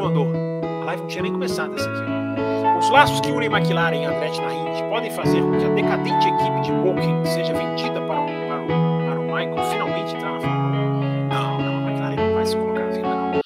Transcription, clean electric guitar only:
1.77 2.35 C#4 medium
2.07 2.94 E4 medium
2.36 3.22 C#4 soft
2.64 3.57 A4 medium
2.95 3.80 E4 medium
3.23 3.50 C#4 medium
3.51 4.07 B3 medium
3.81 4.66 E4 medium
4.09 4.94 B3 soft
4.38 5.31 G#4 medium
4.66 5.53 E4 medium
4.95 5.30 B3 medium
5.23 6.97 F#3 medium
5.53 6.39 E4 medium
5.82 6.68 A3 medium
6.10 7.03 A4 medium
6.40 7.03 E4 medium
6.69 6.97 A3 medium
6.97 7.54 B3 medium
7.26 8.13 E4 medium
7.55 8.41 B3 medium
7.84 8.77 G#4 medium
8.13 8.27 D4 medium
8.27 8.77 E4 medium
8.42 8.69 B3 medium
8.70 8.98 B3 medium
9.00 10.14 B3 medium
9.29 9.85 E4 medium
9.57 9.72 F#4 medium
9.72 10.50 G#4 soft
9.86 10.50 E4 medium
10.15 10.50 B3 medium
10.43 12.17 E3 medium
10.73 11.86 G#3 medium
11.02 11.58 C#4 medium
11.31 12.23 G#4 medium
11.59 12.23 C#4 medium
11.87 12.17 G#3 medium
12.17 12.44 A3 medium
12.46 13.41 A3 medium
12.76 13.31 C#4 medium
13.04 13.41 F#4 medium
13.33 13.41 C#4 medium

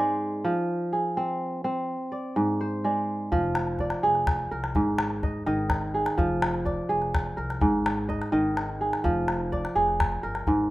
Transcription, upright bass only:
3.32 3.91 F1 medium
4.04 4.43 F1 medium
4.51 4.71 C2 medium
4.76 5.35 G#1 medium
5.47 6.06 G#1 loud
6.19 6.78 F1 medium
6.90 7.29 F1 medium
7.38 7.58 C2 medium
7.61 8.20 G#1 medium
8.32 8.92 G#1 medium
9.04 9.63 F1 loud
9.76 10.15 F1 medium
10.24 10.43 G1 medium
10.48 10.71 G#1 medium

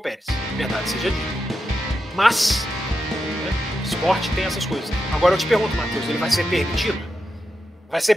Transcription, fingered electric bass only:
0.30 0.48 C2 medium
0.49 0.68 C2 medium
0.69 1.06 A#1 medium
1.10 1.28 D#2 medium
1.30 1.48 C2 medium
1.70 1.89 C2 loud
2.51 2.88 C2 loud
2.91 3.48 D#2 medium
3.52 3.70 C2 medium
3.72 3.90 C2 medium
3.91 4.29 A#1 loud
4.32 4.51 D#2 medium
4.52 4.71 C2 medium
4.93 5.12 C2 medium
5.13 5.69 D#2 medium
5.73 6.30 A#2 medium
6.33 6.71 F2 medium
6.74 6.93 C2 medium

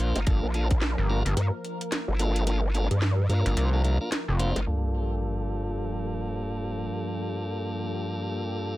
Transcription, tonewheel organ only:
0.00 0.20 A#3 loud
0.00 0.20 D4 loud
0.00 0.20 F4 medium
0.00 0.20 C5 loud
0.27 0.47 A#3 medium
0.27 0.47 D4 medium
0.27 0.47 F4 medium
0.27 0.47 A4 medium
0.55 0.68 A#3 medium
0.55 0.68 D4 medium
0.55 0.68 F4 medium
0.55 0.68 A4 loud
1.09 1.23 A#3 loud
1.09 1.23 D4 medium
1.09 1.23 F4 medium
1.09 1.23 A#4 loud
2.19 2.44 A#3 medium
2.19 2.44 D4 medium
2.19 2.44 F4 medium
2.19 2.44 A4 loud
2.47 2.61 A#3 medium
2.47 2.61 D4 medium
2.47 2.61 F4 medium
2.47 2.61 A4 loud
2.74 2.88 A#3 medium
2.74 2.88 D4 medium
2.74 2.88 F4 medium
2.74 2.88 A4 loud
3.29 3.70 A#3 medium
3.29 3.70 D4 medium
3.29 3.70 F4 medium
3.29 3.70 A#4 medium
3.73 3.82 A#3 loud
3.73 3.82 D4 medium
3.73 3.82 F4 medium
3.73 3.82 A4 loud
3.84 3.98 A#3 medium
3.84 3.98 D4 medium
3.84 3.98 F4 medium
3.84 3.98 A#4 medium
4.01 4.10 A#3 medium
4.01 4.10 D4 medium
4.01 4.10 F4 medium
4.01 4.10 A#4 medium
4.39 4.60 A#3 loud
4.39 4.60 D4 medium
4.39 4.60 F4 medium
4.39 4.60 C5 loud
4.67 8.78 G2 medium
4.67 8.78 A#3 medium
4.67 8.78 D4 medium
4.67 8.78 F4 medium
4.67 8.78 A4 medium

